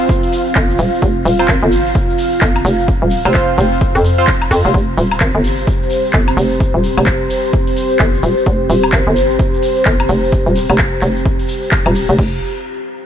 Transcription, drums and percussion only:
0.09 kick loud
0.09 shaker medium
0.23 open hi-hat medium
0.23 shaker soft
0.33 open hi-hat loud
0.33 shaker medium
0.47 shaker soft
0.55 kick loud
0.55 clap loud
0.55 shaker soft
0.69 shaker soft
0.78 open hi-hat loud
0.78 shaker loud
0.94 shaker soft
1.02 kick loud
1.02 shaker medium
1.26 open hi-hat loud
1.26 shaker loud
1.39 high woodblock medium
1.39 shaker soft
1.48 kick loud
1.48 clap loud
1.48 shaker soft
1.72 open hi-hat loud
1.72 shaker loud
1.86 shaker soft
1.95 kick loud
1.95 shaker medium
2.10 shaker soft
2.18 open hi-hat loud
2.18 shaker medium
2.32 shaker soft
2.41 kick loud
2.41 clap loud
2.41 shaker medium
2.56 high woodblock medium
2.56 shaker soft
2.65 open hi-hat loud
2.65 shaker loud
2.79 shaker soft
2.88 kick loud
2.88 shaker medium
3.10 open hi-hat loud
3.10 shaker loud
3.25 high woodblock medium
3.25 shaker soft
3.34 kick loud
3.34 clap loud
3.34 shaker medium
3.58 kick medium
3.58 open hi-hat loud
3.58 shaker medium
3.71 shaker soft
3.81 kick loud
3.81 shaker medium
3.95 open hi-hat medium
3.95 shaker soft
4.04 open hi-hat loud
4.04 shaker medium
4.19 shaker soft
4.27 kick loud
4.27 clap loud
4.27 shaker soft
4.42 high woodblock medium
4.42 shaker soft
4.51 open hi-hat loud
4.51 shaker loud
4.65 shaker soft
4.74 kick loud
4.74 shaker medium
4.98 open hi-hat loud
4.98 shaker medium
5.11 high woodblock medium
5.11 shaker soft
5.20 kick loud
5.20 clap loud
5.20 shaker medium
5.44 open hi-hat loud
5.44 shaker medium
5.59 shaker soft
5.67 kick loud
5.67 shaker medium
5.82 shaker soft
5.90 open hi-hat loud
5.90 shaker medium
6.04 shaker soft
6.13 kick loud
6.13 clap loud
6.13 shaker soft
6.28 high woodblock medium
6.28 shaker soft
6.37 open hi-hat loud
6.37 shaker medium
6.51 shaker soft
6.60 kick loud
6.60 shaker soft
6.84 open hi-hat loud
6.84 shaker medium
6.98 high woodblock medium
6.98 shaker soft
7.06 kick loud
7.06 clap loud
7.06 shaker soft
7.30 open hi-hat loud
7.30 shaker medium
7.44 shaker soft
7.53 kick loud
7.53 shaker medium
7.67 open hi-hat medium
7.67 shaker soft
7.77 open hi-hat loud
7.77 shaker medium
7.91 shaker soft
7.99 kick loud
7.99 clap loud
7.99 shaker soft
8.14 shaker soft
8.23 open hi-hat loud
8.23 shaker medium
8.37 shaker soft
8.46 kick loud
8.46 shaker soft
8.70 open hi-hat loud
8.70 shaker medium
8.83 high woodblock medium
8.83 shaker soft
8.92 kick loud
8.92 clap loud
8.92 shaker medium
9.16 open hi-hat loud
9.16 shaker medium
9.30 shaker soft
9.39 kick loud
9.39 shaker soft
9.54 shaker soft
9.63 open hi-hat loud
9.63 shaker medium
9.76 shaker soft
9.85 kick loud
9.85 clap loud
9.85 shaker soft
9.99 high woodblock medium
9.99 shaker soft
10.09 open hi-hat loud
10.09 shaker medium
10.23 shaker soft
10.32 kick loud
10.32 shaker soft
10.46 shaker soft
10.56 open hi-hat loud
10.56 shaker loud
10.70 high woodblock medium
10.70 shaker soft
10.78 kick loud
10.78 clap loud
10.78 shaker soft
11.02 clap soft
11.02 open hi-hat loud
11.02 shaker loud
11.16 shaker soft
11.26 kick loud
11.26 shaker medium
11.39 open hi-hat medium
11.39 shaker soft
11.49 open hi-hat loud
11.49 shaker medium
11.62 shaker soft
11.71 kick loud
11.71 clap loud
11.71 shaker soft
11.85 high woodblock medium
11.85 shaker soft
11.95 open hi-hat loud
11.95 shaker medium
12.09 shaker soft
12.19 kick loud
12.19 crash medium

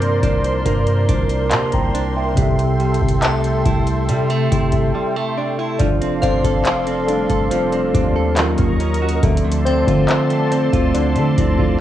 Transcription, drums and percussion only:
0.02 closed hi-hat soft
0.23 kick medium
0.23 closed hi-hat medium
0.44 closed hi-hat medium
0.66 kick medium
0.66 closed hi-hat medium
0.87 closed hi-hat soft
1.09 kick medium
1.09 closed hi-hat medium
1.29 closed hi-hat soft
1.51 clap loud
1.51 closed hi-hat medium
1.72 kick medium
1.72 closed hi-hat medium
1.95 closed hi-hat medium
2.37 kick loud
2.37 closed hi-hat medium
2.59 closed hi-hat soft
2.80 closed hi-hat soft
2.94 closed hi-hat soft
3.01 kick medium
3.08 closed hi-hat medium
3.22 clap loud
3.22 closed hi-hat medium
3.44 closed hi-hat soft
3.65 kick loud
3.65 closed hi-hat medium
3.87 closed hi-hat medium
4.09 closed hi-hat medium
4.30 closed hi-hat soft
4.51 kick medium
4.51 closed hi-hat medium
4.72 kick medium
4.72 closed hi-hat soft
5.80 kick loud
5.80 closed hi-hat medium
6.02 closed hi-hat medium
6.23 kick loud
6.23 closed hi-hat medium
6.44 kick loud
6.44 closed hi-hat medium
6.65 clap loud
6.65 closed hi-hat medium
6.87 closed hi-hat medium
7.09 closed hi-hat medium
7.29 kick medium
7.29 closed hi-hat medium
7.51 closed hi-hat medium
7.72 closed hi-hat soft
7.94 kick medium
7.94 closed hi-hat medium
8.37 clap loud
8.37 closed hi-hat medium
8.58 kick medium
8.58 closed hi-hat medium
8.80 closed hi-hat soft
8.94 closed hi-hat medium
9.09 closed hi-hat medium
9.23 kick loud
9.23 closed hi-hat medium
9.37 closed hi-hat medium
9.52 closed hi-hat medium
9.67 closed hi-hat medium
9.87 kick loud
9.87 closed hi-hat medium
10.08 clap loud
10.08 closed hi-hat medium
10.30 closed hi-hat soft
10.52 closed hi-hat medium
10.73 kick medium
10.73 closed hi-hat medium
10.95 closed hi-hat medium
11.16 closed hi-hat soft
11.37 kick medium
11.37 closed hi-hat medium
11.59 kick medium

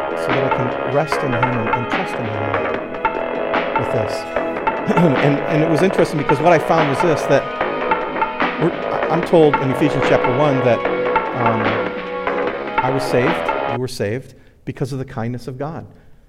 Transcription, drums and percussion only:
0.11 closed hi-hat medium
0.31 snare loud
0.31 clap medium
0.31 closed hi-hat medium
0.51 closed hi-hat medium
0.51 low woodblock medium
0.72 closed hi-hat medium
0.92 open hi-hat loud
1.02 closed hi-hat soft
1.07 closed hi-hat medium
1.12 closed hi-hat medium
1.32 closed hi-hat medium
1.43 kick loud
1.43 closed hi-hat soft
1.43 low woodblock medium
1.53 closed hi-hat medium
1.73 closed hi-hat medium
1.73 low woodblock medium
1.93 snare loud
1.93 clap medium
1.93 closed hi-hat medium
2.13 kick loud
2.13 closed hi-hat medium
2.24 snare soft
2.34 closed hi-hat medium
2.54 open hi-hat loud
2.64 closed hi-hat soft
2.69 closed hi-hat medium
2.74 kick loud
2.74 closed hi-hat medium
2.94 kick medium
2.94 closed hi-hat medium
3.05 kick loud
3.05 closed hi-hat soft
3.05 low woodblock medium
3.15 closed hi-hat medium
3.35 closed hi-hat medium
3.55 snare loud
3.55 clap medium
3.55 closed hi-hat medium
3.76 closed hi-hat medium
3.76 low woodblock medium
3.96 closed hi-hat medium
4.16 open hi-hat loud
4.26 closed hi-hat soft
4.31 closed hi-hat medium
4.36 closed hi-hat medium
4.57 kick medium
4.57 closed hi-hat medium
4.67 kick loud
4.67 closed hi-hat soft
4.67 low woodblock medium
4.77 closed hi-hat medium
4.97 closed hi-hat medium
4.97 low woodblock medium
5.17 snare loud
5.17 clap medium
5.17 closed hi-hat medium
5.38 closed hi-hat medium
5.48 snare soft
5.48 closed hi-hat soft
5.58 closed hi-hat medium
5.78 open hi-hat loud
5.88 closed hi-hat medium
5.93 closed hi-hat medium
5.98 kick loud
5.98 closed hi-hat medium
5.98 crash medium
6.19 kick medium
6.19 closed hi-hat medium
6.29 kick loud
6.29 closed hi-hat soft
6.29 low woodblock medium
6.39 closed hi-hat medium
6.39 crash soft
6.59 closed hi-hat medium
6.80 snare loud
6.80 clap medium
6.80 closed hi-hat medium
6.80 crash medium
7.00 closed hi-hat medium
7.00 low woodblock medium
7.20 closed hi-hat medium
7.20 crash soft
7.40 open hi-hat loud
7.51 closed hi-hat medium
7.56 closed hi-hat medium
7.61 closed hi-hat medium
7.61 crash medium
7.81 closed hi-hat medium
7.91 kick loud
7.91 closed hi-hat soft
7.91 low woodblock medium
8.01 closed hi-hat medium
8.01 crash soft
8.21 closed hi-hat medium
8.21 low woodblock medium
8.42 snare loud
8.42 clap loud
8.42 closed hi-hat medium
8.42 crash medium
8.62 kick loud
8.62 closed hi-hat medium
8.72 snare soft
8.82 closed hi-hat medium
8.82 crash soft
9.03 open hi-hat medium
9.13 closed hi-hat soft
9.18 closed hi-hat medium
9.23 kick loud
9.23 closed hi-hat medium
9.23 crash medium
9.43 kick medium
9.43 closed hi-hat medium
9.53 kick loud
9.53 closed hi-hat soft
9.53 low woodblock medium
9.63 closed hi-hat medium
9.63 crash soft
9.84 closed hi-hat medium
10.04 snare loud
10.04 clap medium
10.04 closed hi-hat medium
10.04 crash medium
10.24 closed hi-hat medium
10.24 low woodblock medium
10.45 closed hi-hat medium
10.45 crash soft
10.65 open hi-hat medium
10.75 closed hi-hat soft
10.80 closed hi-hat medium
10.85 closed hi-hat medium
10.85 crash medium
11.05 closed hi-hat soft
11.16 kick loud
11.16 closed hi-hat soft
11.16 low woodblock medium
11.26 closed hi-hat medium
11.26 crash medium
11.46 closed hi-hat medium
11.46 low woodblock medium
11.66 snare loud
11.66 clap medium
11.66 closed hi-hat medium
11.66 crash medium
11.86 kick loud
11.86 closed hi-hat soft
11.97 snare soft
12.07 closed hi-hat medium
12.07 crash soft
12.27 open hi-hat medium
12.37 closed hi-hat soft
12.42 closed hi-hat medium
12.47 kick loud
12.47 closed hi-hat medium
12.47 crash medium
12.67 kick medium
12.67 closed hi-hat medium
12.78 kick loud
12.78 closed hi-hat soft
12.78 low woodblock medium
12.88 closed hi-hat medium
12.88 crash soft
13.08 closed hi-hat medium
13.28 snare loud
13.28 clap medium
13.28 closed hi-hat medium
13.28 crash medium
13.49 closed hi-hat medium
13.49 low woodblock medium
13.69 closed hi-hat medium
13.69 crash soft

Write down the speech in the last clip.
so that I can rest in him and, and trust in him more with this? and, and it was interesting because what I found was this that I'm told in Ephesians chapter 1 that um, I was saved, you were saved, because of the kindness of God,